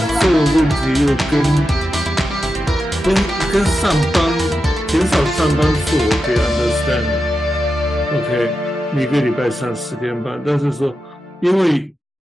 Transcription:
Already playing: analog synth pad C#3 E3 A3 E4 A4, lead electric guitar E4
0.09 analog synth bass A1, clean electric guitar E4, closed hi-hat
0.21 analog synth bass A1, clean electric guitar C#3, kick, snare, clap, closed hi-hat
0.34 clean electric guitar A3, lead electric guitar E4
0.46 analog synth bass A1, clean electric guitar C#3, open hi-hat
0.58 analog synth bass A1, clean electric guitar C#4, closed hi-hat
0.71 analog synth bass C2, analog synth pad C3 G3 G4, clean electric guitar C3, lead electric guitar G4, kick, closed hi-hat
0.83 clean electric guitar G3, closed hi-hat
0.95 analog synth bass C2, clean electric guitar C3, open hi-hat
1.08 analog synth bass C2, clean electric guitar C4, closed hi-hat
1.20 analog synth bass C2, clean electric guitar C3, kick, snare, clap, closed hi-hat
1.32 lead electric guitar E4, clean electric guitar E4, closed hi-hat
1.44 analog synth bass C2, clean electric guitar C3, open hi-hat
1.57 analog synth bass C2, clean electric guitar E3, closed hi-hat
1.69 analog synth bass E2, clean electric guitar C3, lead electric guitar G4, kick, closed hi-hat
1.81 analog synth bass E2, clean electric guitar C4, closed hi-hat
1.93 analog synth bass E2, clean electric guitar C3, lead electric guitar G4, open hi-hat
2.06 analog synth bass E2, clean electric guitar E4, closed hi-hat
2.18 analog synth bass G1, clean electric guitar C3, kick, snare, clap, closed hi-hat
2.31 clean electric guitar G3, lead electric guitar G4
2.43 analog synth bass G1, clean electric guitar C3, open hi-hat
2.55 analog synth bass G1, clean electric guitar C4, closed hi-hat
2.67 analog synth bass E2, clean electric guitar E3, analog synth pad A#3 A#4, lead electric guitar A#4, kick, closed hi-hat
2.80 clean electric guitar A#3, closed hi-hat
2.92 analog synth bass E2, clean electric guitar E3, open hi-hat
3.04 analog synth bass E1, clean electric guitar E4, closed hi-hat
3.17 analog synth bass E1, clean electric guitar E3, kick, snare, clap, closed hi-hat
3.29 lead electric guitar G4, clean electric guitar G4, closed hi-hat
3.41 analog synth bass E1, clean electric guitar E3, clap, open hi-hat
3.54 analog synth bass E1, clean electric guitar G3, closed hi-hat
3.66 analog synth bass E2, clean electric guitar E3, lead electric guitar A#4, kick, closed hi-hat
3.78 analog synth bass E2, clean electric guitar E4, closed hi-hat
3.90 analog synth bass E1, clean electric guitar E3, lead electric guitar A#4, open hi-hat
4.03 analog synth bass E2, clean electric guitar G4, closed hi-hat
4.15 analog synth bass E2, clean electric guitar E3, kick, snare, clap, closed hi-hat
4.27 clean electric guitar A#3, lead electric guitar A#4
4.40 analog synth bass E2, clean electric guitar E3, open hi-hat
4.52 analog synth bass E2, clean electric guitar E4, closed hi-hat
4.64 analog synth bass D2, analog synth pad D3 F3 A3 F4 A4, clean electric guitar D3, lead electric guitar A4, kick, closed hi-hat
4.76 clean electric guitar A3, closed hi-hat
4.89 analog synth bass D2, clean electric guitar D3, open hi-hat
5.01 analog synth bass D2, clean electric guitar D4, closed hi-hat
5.13 analog synth bass D2, clean electric guitar D3, kick, snare, clap, closed hi-hat
5.26 clean electric guitar F4, lead electric guitar F4, closed hi-hat
5.38 analog synth bass D2, clean electric guitar D3, open hi-hat
5.50 analog synth bass D2, clean electric guitar F3, closed hi-hat
5.62 analog synth bass F2, clean electric guitar D3, lead electric guitar A4, kick, closed hi-hat
5.75 analog synth bass F2, clean electric guitar D4, snare, closed hi-hat
5.87 analog synth bass D2, clean electric guitar D3, lead electric guitar A4, open hi-hat
5.99 analog synth bass D2, clean electric guitar F4, open hi-hat
6.12 analog synth bass D2, clean electric guitar D3, kick, snare, clap, closed hi-hat
6.24 clean electric guitar A3, lead electric guitar D5, closed hi-hat
6.36 analog synth bass D2, analog synth pad D3 F3 A3 F4 A4, clean electric guitar D3, lead electric guitar D5, kick, crash

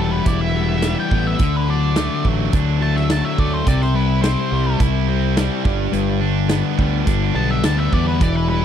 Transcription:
Already playing: fingered electric bass E1, distorted electric guitar E3 G3 B3 E4
0.00 lead electric guitar A4
0.13 lead electric guitar B4
0.25 fingered electric bass E1, distorted electric guitar E3 E4, lead electric guitar D5, kick, closed hi-hat
0.41 lead electric guitar E5
0.54 distorted electric guitar G3 B3
0.82 distorted electric guitar G3 E4, snare, closed hi-hat
1.00 lead electric guitar G5
1.11 fingered electric bass A1, distorted electric guitar B3, kick
1.27 lead electric guitar E5
1.39 fingered electric bass D2, distorted electric guitar D3, kick, closed hi-hat
1.56 lead electric guitar B4
1.67 distorted electric guitar F#3 D4, lead electric guitar D5
1.96 distorted electric guitar D3 A3, snare, closed hi-hat
2.24 fingered electric bass A1, distorted electric guitar F#3, kick
2.53 fingered electric bass D2, distorted electric guitar D3 D4, kick, closed hi-hat
2.81 distorted electric guitar F#3 A3, lead electric guitar A5
2.96 lead electric guitar E5, snare
3.09 distorted electric guitar F#3 D4, lead electric guitar A5, snare, closed hi-hat
3.25 lead electric guitar E5
3.37 fingered electric bass D2, distorted electric guitar A3, lead electric guitar D5, kick
3.54 lead electric guitar C5
3.66 fingered electric bass C2, distorted electric guitar C3, lead electric guitar D5, kick, closed hi-hat
3.81 lead electric guitar C5, snare
3.94 distorted electric guitar G3 E4, lead electric guitar B4
4.22 distorted electric guitar C3 C4, lead electric guitar C5, snare, closed hi-hat
4.51 fingered electric bass C2, distorted electric guitar G3
4.80 fingered electric bass C2, distorted electric guitar C3 E4, kick, closed hi-hat
5.08 distorted electric guitar G3 C4
5.37 distorted electric guitar G3 E4, snare, closed hi-hat
5.64 fingered electric bass G1, distorted electric guitar G2, kick
5.93 fingered electric bass G1, distorted electric guitar G2, closed hi-hat
6.21 distorted electric guitar D3 D4
6.49 distorted electric guitar D3 B3, snare, closed hi-hat
6.78 fingered electric bass D2, distorted electric guitar G3, kick
7.06 fingered electric bass G1, distorted electric guitar D3 D4, kick, closed hi-hat
7.35 fingered electric bass B1, distorted electric guitar G3 B3, lead electric guitar A5
7.51 lead electric guitar E5
7.63 fingered electric bass D2, distorted electric guitar G3 D4, lead electric guitar A5, snare, closed hi-hat
7.79 lead electric guitar E5
7.91 fingered electric bass E2, distorted electric guitar B3, lead electric guitar D5, kick
8.08 lead electric guitar B4
8.19 fingered electric bass E1, distorted electric guitar E3, lead electric guitar D5, kick, closed hi-hat
8.37 lead electric guitar B4
8.48 distorted electric guitar G3 E4, lead electric guitar B4

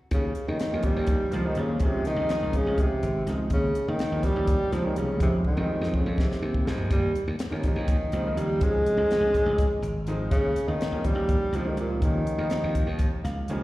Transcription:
0.11 slap bass D#2, tenor saxophone C#3, kick, closed hi-hat
0.35 closed hi-hat
0.48 slap bass D#2, tenor saxophone D#3
0.59 muted slap bass stroke, snare, closed hi-hat
0.72 slap bass D#2, grand piano D#3 F3 G3 A#3 C#4
0.83 tenor saxophone G3, kick, closed hi-hat
0.96 slap bass D#2
1.07 kick, closed hi-hat
1.31 slap bass C#2, grand piano D#3 F3 G3 A#3 C4, tenor saxophone F3, snare, closed hi-hat
1.45 grand piano D#3 F3 G3 A#3 C4, tenor saxophone D#3
1.55 slap bass D#2, closed hi-hat
1.59 tenor saxophone C#3
1.80 slap bass C#2, grand piano D#3 F3 G#3 C4 C#4, kick, closed hi-hat
1.84 tenor saxophone C3
2.05 tenor saxophone D#3, snare, closed hi-hat
2.16 slap bass C#2, grand piano D#3 F3 G#3 C4 D#4
2.29 snare, closed hi-hat
2.43 slap bass C#2
2.53 tenor saxophone C#3, kick, closed hi-hat
2.66 slap bass C#2
2.78 tenor saxophone C3, kick, closed hi-hat
3.03 slap bass G#1, closed hi-hat
3.26 slap bass C#2, grand piano D#3 F3 G#3 C4 D#4, snare, closed hi-hat
3.50 slap bass D#2, tenor saxophone C#3, kick, closed hi-hat
3.75 closed hi-hat
3.88 slap bass D#2, tenor saxophone D#3
3.99 muted slap bass stroke, snare, closed hi-hat
4.12 slap bass D#2, grand piano D#3 F3 G3 A#3 C#4
4.23 tenor saxophone G3, kick, snare, closed hi-hat
4.36 slap bass D#2
4.47 kick, closed hi-hat
4.72 slap bass C#2, grand piano D#3 F3 G3 A#3 C4, tenor saxophone F3, snare, closed hi-hat
4.84 grand piano D#3 F3 G3 A#3 C#4, tenor saxophone D#3
4.96 slap bass C2, tenor saxophone C#3, closed hi-hat
5.20 slap bass F2, tenor saxophone C3, grand piano D#3 F3 G3 G#3 C4, kick, closed hi-hat
5.45 tenor saxophone D#3, kick
5.57 slap bass F2, grand piano D#3 F3 G3 G#3 C4, high tom
5.70 muted slap bass stroke
5.81 slap bass F2, snare
5.94 tenor saxophone C#3, kick
6.06 slap bass F2
6.18 tenor saxophone C3, kick, snare
6.32 snare
6.42 slap bass D#2
6.54 kick
6.65 slap bass D#2, grand piano D#3 F3 G3 G#3 C4, snare
6.78 floor tom
6.91 slap bass D#2, tenor saxophone G3, kick, closed hi-hat
7.15 closed hi-hat
7.28 slap bass D#2
7.39 muted slap bass stroke, snare, closed hi-hat
7.50 slap bass D#2, grand piano D#3 F3 G3 A#3 C#4
7.63 tenor saxophone D#3, kick, snare, closed hi-hat
7.76 slap bass D#2
7.88 kick, closed hi-hat
8.12 slap bass C#2, grand piano D#3 F3 G3 A#3 C4, closed hi-hat
8.25 grand piano D#3 F3 G3 A#3 D#4
8.37 slap bass D#2, tenor saxophone G3, closed hi-hat
8.61 slap bass C#2, grand piano D#3 F3 G#3 C4 C#4, tenor saxophone G#3, kick, closed hi-hat
8.86 closed hi-hat
8.97 slap bass C#2, grand piano D#3 F3 G#3 C4 C#4
9.11 snare, closed hi-hat
9.20 slap bass C#2
9.34 kick, closed hi-hat
9.46 slap bass C#2
9.58 kick, closed hi-hat
9.82 slap bass G#1, closed hi-hat
10.07 slap bass G#1, grand piano D#3 F3 G#3 C4 D#4, closed hi-hat
10.31 slap bass D#2, tenor saxophone C#3, kick, closed hi-hat
10.56 closed hi-hat
10.68 slap bass D#2, tenor saxophone D#3
10.79 muted slap bass stroke, snare, closed hi-hat
10.92 slap bass D#2, grand piano D#3 F3 G3 A#3 C#4
11.04 tenor saxophone G3, kick, closed hi-hat
11.15 slap bass D#2
11.29 kick, closed hi-hat
11.52 slap bass C#2, grand piano D#3 F3 G3 A#3 C4, tenor saxophone F3, closed hi-hat
11.66 tenor saxophone D#3, grand piano D#3 F3 G3 A#3 C4
11.77 slap bass C#2, tenor saxophone A#2, closed hi-hat
12.02 slap bass D#2, grand piano D#3 F3 G3 A#3 C#4, tenor saxophone D#3, kick, closed hi-hat
12.27 closed hi-hat
12.38 slap bass D#2, grand piano D#3 F3 G3 A#3 D#4
12.50 muted slap bass stroke, snare, closed hi-hat
12.64 slap bass D#2
12.75 kick, closed hi-hat
12.86 slap bass D#2
12.99 kick, closed hi-hat
13.24 slap bass C#2, grand piano F5, snare, closed hi-hat
13.48 slap bass C#2, grand piano D#3 F3 G3 A#3 C#4 C#5, closed hi-hat

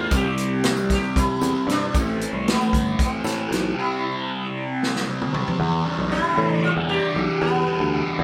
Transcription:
Already playing: distorted electric guitar E3 A3, sitar F4
0.10 picked electric bass C2, distorted electric guitar C3 G3 C4, kick, closed hi-hat, tambourine
0.15 sitar G4
0.24 picked electric bass C2, tambourine
0.37 closed hi-hat
0.64 snare, closed hi-hat
0.77 tambourine
0.90 sitar G4, kick, snare, closed hi-hat
1.03 tambourine
1.16 picked electric bass C2, sitar E4, kick, closed hi-hat, tambourine
1.41 picked electric bass E2, distorted electric guitar C3 G3 C4, closed hi-hat, tambourine
1.55 tambourine
1.67 picked electric bass G2, distorted electric guitar C3 G3 C4, snare, closed hi-hat
1.72 sitar D4
1.94 picked electric bass A1, distorted electric guitar A2 E3 A3, kick, closed hi-hat, tambourine
1.99 sitar C4
2.08 tambourine
2.21 closed hi-hat
2.33 picked electric bass C2
2.48 sitar B3, snare, closed hi-hat
2.61 tambourine
2.73 picked electric bass G1, kick, closed hi-hat
2.85 tambourine
2.99 sitar C4, kick, closed hi-hat, tambourine
3.24 picked electric bass A2, distorted electric guitar A2 E3 A3, snare, closed hi-hat, tambourine
3.38 tambourine
3.49 picked electric bass B1, distorted electric guitar A2 E3, snare, closed hi-hat
3.53 distorted electric guitar A3
3.75 distorted electric guitar C3 G3 C4
3.80 sitar E4
4.83 snare
4.96 snare
5.06 distorted electric guitar C3 G3 C4
5.22 mid tom
5.32 distorted electric guitar C3 G3 C4, mid tom
5.47 floor tom
5.58 distorted electric guitar E2, picked electric bass E2
5.84 distorted electric guitar G3
5.99 picked electric bass B1
6.11 distorted electric guitar D4, sitar E4
6.37 picked electric bass A2, distorted electric guitar E3
6.62 distorted electric guitar D4, sitar F4
6.77 picked electric bass E2
6.88 distorted electric guitar G3, sitar G4
7.14 picked electric bass B1, distorted electric guitar E3
7.39 distorted electric guitar E2, picked electric bass E2, sitar B3
7.66 distorted electric guitar G3
7.80 picked electric bass D2
7.93 distorted electric guitar D4
8.17 picked electric bass E2, distorted electric guitar E3

